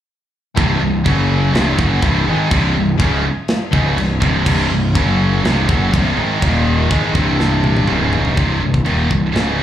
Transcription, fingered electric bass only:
0.58 C1
0.81 C1
1.07 F#1
1.55 C1
1.79 F#1
2.03 C1
2.28 G#1
2.52 C1
2.77 C1
3.00 C#1
3.73 C#1
3.98 C1
4.22 C1
4.47 C1
4.71 C1
4.96 F#1
5.44 C1
5.69 F#1
5.93 C1
6.17 G#1
6.43 D#1
6.91 G#1
7.15 C1
7.89 C#1
8.38 C1
8.63 C1
8.87 D#1
9.11 C1
9.37 C#1

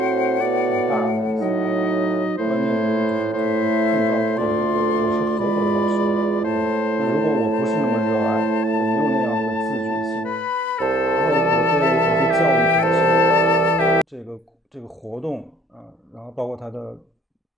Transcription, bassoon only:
Already playing: A2
2.39 A2
4.39 D2
5.39 E2
6.45 A2
10.80 C2
11.82 C2
12.82 C2
13.80 C2

